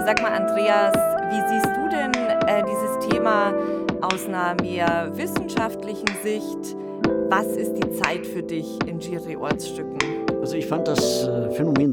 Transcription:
Already playing: 808-style bass A1, ambient pad C3 A3 G4, tine electric piano A3 E4 G4 A4 C5, soft synth lead F#5
0.17 soft synth lead E5, finger snap
0.94 808-style bass A1, kick
1.14 ambient pad E4, soft synth lead G5
1.64 808-style bass C2, kick
1.94 soft synth lead F#5
2.08 soft synth lead F#5
2.14 soft synth lead E5, finger snap
2.41 808-style bass A1, kick
2.63 soft synth lead C5
3.08 808-style bass G1, ambient pad D3 G3, tine electric piano G3 E4, kick
3.12 tine electric piano F#4 B4, soft synth lead D5
3.16 tine electric piano D5
3.89 808-style bass G1, kick
4.10 808-style bass G1, finger snap
4.59 808-style bass G2, kick
4.87 kick
5.36 808-style bass G1, kick
5.57 kick
6.07 finger snap
7.01 808-style bass A1, ambient pad C3 A3 G4, tine electric piano A3 E4, kick
7.05 tine electric piano G4 B4
7.10 tine electric piano C5
7.82 808-style bass A1, kick
8.04 finger snap
8.81 808-style bass A1, kick
9.01 ambient pad G3
9.51 808-style bass A1, kick
10.00 tine electric piano E4 A4, finger snap
10.28 808-style bass A1, tine electric piano G4 C5, kick
10.78 tine electric piano B4 E5
10.94 tine electric piano B2 B3
10.98 808-style bass B1, ambient pad B2 A3 D4, tine electric piano F#4 A4, kick
11.03 tine electric piano D5
11.48 808-style bass B2
11.76 808-style bass B1, kick

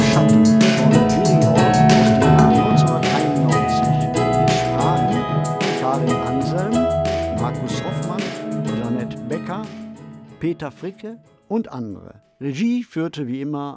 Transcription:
Already playing: nylon-string guitar A3 E4 G#4, ambient pad A3
0.00 nylon-string guitar C#5
0.12 open hi-hat, high conga, low conga, shaker
0.29 mid tom, shaker
0.45 open hi-hat, shaker
0.61 snare, open hi-hat, shaker
0.77 open hi-hat, high conga, shaker
0.91 analog synth bass A1, nylon-string guitar A3 D#4 F#4 B4, kick, shaker
1.09 open hi-hat, shaker
1.25 open hi-hat, high conga, shaker
1.42 mid tom, open hi-hat, shaker
1.55 analog synth bass B1, nylon-string guitar A3 D#4 F#4 C#5, shaker
1.74 open hi-hat, high conga, shaker
1.90 cross-stick, snare, open hi-hat, shaker
2.06 analog synth bass F#1, cross-stick, mid tom, open hi-hat, shaker
2.20 analog synth bass D#2, nylon-string guitar A3 D#4 F#4 A4, cross-stick, high conga, shaker
2.39 cross-stick, open hi-hat, low conga, shaker
2.50 nylon-string guitar B3 E4, kick, impact
2.54 analog synth bass E1, ambient pad B3 E4 G#4, nylon-string guitar G#4 D#5, shaker
2.71 high conga, low conga
2.87 shaker
3.03 snare, shaker
3.20 shaker
3.35 high conga, shaker
3.49 analog synth bass E1, nylon-string guitar B3 E4 G#4 D#5, shaker
3.68 shaker
3.82 analog synth bass B1, kick, high conga, shaker
4.01 shaker
4.14 analog synth bass B1, nylon-string guitar B3 E4 G#4 E5, shaker
4.32 high conga, shaker
4.48 snare, shaker
4.65 shaker
4.78 nylon-string guitar B3 E4 G#4 C#5, high conga, shaker
4.96 low conga, shaker
5.08 analog synth bass E1, nylon-string guitar B3 E4
5.12 nylon-string guitar G#4 D#5, kick, shaker
5.29 high conga, low conga
5.45 shaker
5.61 snare, shaker
5.77 shaker
5.93 high conga, shaker
6.07 analog synth bass E1, nylon-string guitar B3 E4 G#4 D#5, shaker
6.26 shaker
6.40 kick, high conga, shaker
6.58 shaker
6.71 analog synth bass E2, nylon-string guitar B3 E4 G#4 E5, shaker
6.89 high conga, shaker
7.05 snare, shaker
7.23 shaker
7.36 analog synth bass B1, ambient pad C#3 A3 D#4, nylon-string guitar A3 D#4 G#4 B4, kick, high conga, shaker
7.54 low conga, shaker
7.66 nylon-string guitar A3 D#4
7.70 analog synth bass B1, nylon-string guitar G#4 C#5, kick, shaker
7.87 high conga, low conga
8.02 shaker
8.19 snare, shaker
8.35 shaker
8.52 high conga, shaker
8.65 analog synth bass B1, nylon-string guitar A3 D#4 G#4 C#5, shaker
8.84 shaker
8.99 analog synth bass F#1, kick, high conga, shaker
9.16 shaker
9.30 analog synth bass F#1, nylon-string guitar A3 D#4 G#4 D#5, shaker
9.47 high conga, shaker
9.64 snare, shaker
9.81 shaker
9.94 nylon-string guitar A3 D#4 G#4 B4, high conga, shaker
10.12 low conga, shaker
10.24 analog synth bass A1, nylon-string guitar A3 E4, ambient pad E4, kick
10.29 nylon-string guitar G#4 C#5, shaker
10.44 high conga, low conga
10.61 shaker
10.77 snare, shaker
10.93 shaker
11.10 high conga, shaker
11.23 analog synth bass A1, nylon-string guitar A3 E4 G#4 C#5, kick, shaker
11.42 shaker
11.56 kick, high conga, shaker
11.75 shaker
11.88 analog synth bass E1, nylon-string guitar A3 E4 G#4 E5, shaker
12.05 high conga, shaker
12.22 snare, shaker
12.40 shaker
12.53 nylon-string guitar A3 E4 G#4 B4, kick, high conga, shaker
12.70 low conga, shaker

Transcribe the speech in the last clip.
Schatten von Giri Ort aus dem Jahr 1991. Es sprachen Karin Anselm, Markus Hoffmann, Janette Becker, Peter Fricke und andere. Regie führte wie immer